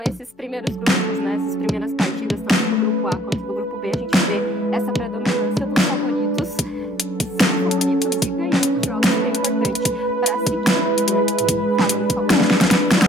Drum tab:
HH |----------------|----------------|----------------|----------------|
SD |--------o-------|---o----o-------|--------o-------|---o----o-------|
T1 |----------------|----------------|----------------|----------------|
BD |o-----o---------|o-----o-------o-|o-----o---------|o-----o-------o-|

HH |x---x-x-x--xx-xx|x---x-x-x--xx-xx|x---x-x-x--xx-xx|x---x-x-x--xx-xx|
SD |--------o-------|---o----o-------|--------o-------|---o----ooooo-oo|
T1 |----------------|----------------|----------------|--------o-------|
BD |o-----o---------|o-----o-------o-|o-----o---------|o-----o----o----|